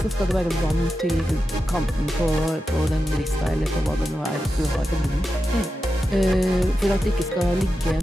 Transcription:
Already playing: sub bass F1, supersaw synth F4 G#4 C5 D#5 G#5
0.01 kick
0.11 closed hi-hat
0.31 kick, cross-stick, closed hi-hat
0.51 snare, closed hi-hat
0.70 marimba A#4, kick, closed hi-hat
0.80 marimba A#4
0.90 closed hi-hat
1.00 marimba C5
1.10 sub bass F2, supersaw synth F4 G#4 C5 D#5 G5, marimba C5, kick, closed hi-hat
1.20 cross-stick
1.29 sub bass D#1, supersaw synth D#4 G#4 A#4 C#5 G#5, kick, closed hi-hat
1.49 closed hi-hat
1.59 kick
1.69 closed hi-hat
1.89 kick, cross-stick, closed hi-hat
2.08 snare, closed hi-hat
2.18 marimba D#5
2.28 closed hi-hat
2.38 cross-stick
2.48 closed hi-hat
2.67 sub bass D#2, supersaw synth D#4 G#4 A#4 C#5 G5, marimba C5, closed hi-hat
2.87 sub bass G#1, supersaw synth D#4 G4 G#4 C5 G5, kick, closed hi-hat
3.07 closed hi-hat
3.17 marimba A#4, kick
3.27 closed hi-hat
3.46 marimba G#4, kick, cross-stick, closed hi-hat
3.66 snare, closed hi-hat
3.86 kick, closed hi-hat
4.06 closed hi-hat
4.25 supersaw synth D#4 G4 G#4 C5 F5, closed hi-hat
4.35 cross-stick
4.45 sub bass A#1, string section C#3 G#3 A#3 C#4, supersaw synth F4 A#4 C5 C#5 G#5, kick, closed hi-hat, crash
4.65 closed hi-hat
4.75 kick, cross-stick
4.85 closed hi-hat
5.04 kick, closed hi-hat
5.24 snare, closed hi-hat
5.34 marimba D#5
5.44 closed hi-hat
5.64 closed hi-hat
5.83 sub bass A#1, supersaw synth F4 A#4 C5 C#5 G5, marimba C5, closed hi-hat
6.03 sub bass F1, string section F3 D#4, supersaw synth F4 G#4 C5 D#5 G#5, kick, closed hi-hat
6.13 marimba A#4
6.23 closed hi-hat
6.33 kick, cross-stick
6.43 closed hi-hat
6.62 kick, closed hi-hat
6.82 snare, closed hi-hat
7.02 marimba A#4, kick, closed hi-hat
7.12 marimba A#4
7.22 closed hi-hat
7.32 marimba C5
7.41 sub bass F1, supersaw synth F4 G#4 C5 D#5 G5, marimba C5, kick, closed hi-hat
7.61 sub bass D#1, string section C#3 A#3, supersaw synth D#4 G#4 A#4 C#5 G#5, kick, closed hi-hat
7.81 closed hi-hat
7.91 kick, cross-stick

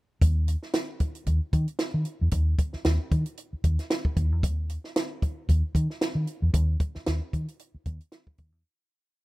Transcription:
0.22 fingered electric bass D#2, kick, closed hi-hat
0.48 closed hi-hat
0.63 snare
0.73 snare, closed hi-hat
1.00 kick, closed hi-hat
1.15 closed hi-hat
1.26 fingered electric bass D#2, kick, closed hi-hat
1.53 fingered electric bass D#3, kick, closed hi-hat
1.68 closed hi-hat
1.79 snare, closed hi-hat
1.94 fingered electric bass D#3
2.05 closed hi-hat
2.21 fingered electric bass E2
2.31 fingered electric bass D#2, kick, closed hi-hat
2.58 kick, closed hi-hat
2.73 muted fingered electric bass stroke, snare
2.85 fingered electric bass D#2, snare, closed hi-hat
3.12 fingered electric bass D#3, kick, closed hi-hat
3.26 closed hi-hat
3.37 closed hi-hat
3.53 muted fingered electric bass stroke
3.64 fingered electric bass D#2, kick, closed hi-hat
3.79 snare, closed hi-hat
3.90 snare, closed hi-hat
4.05 kick
4.16 fingered electric bass D#2, kick, closed hi-hat
4.32 fingered electric bass E2
4.43 fingered electric bass D#2, kick, closed hi-hat
4.69 closed hi-hat
4.84 snare
4.96 snare, closed hi-hat
5.22 kick, closed hi-hat
5.49 fingered electric bass D#2, kick, closed hi-hat
5.75 fingered electric bass D#3, kick, closed hi-hat
5.90 snare
6.01 snare, closed hi-hat
6.15 fingered electric bass D#3
6.27 closed hi-hat
6.42 fingered electric bass E2
6.53 fingered electric bass D#2, kick, closed hi-hat
6.80 kick, closed hi-hat
6.95 muted fingered electric bass stroke, snare
7.06 fingered electric bass D#2, snare, closed hi-hat
7.33 fingered electric bass D#3, kick, closed hi-hat
7.48 closed hi-hat
7.59 closed hi-hat
7.74 muted fingered electric bass stroke
7.86 fingered electric bass D#2, kick, closed hi-hat
8.00 closed hi-hat
8.12 snare, closed hi-hat
8.27 kick
8.38 fingered electric bass D#2, kick, closed hi-hat
8.52 fingered electric bass E2

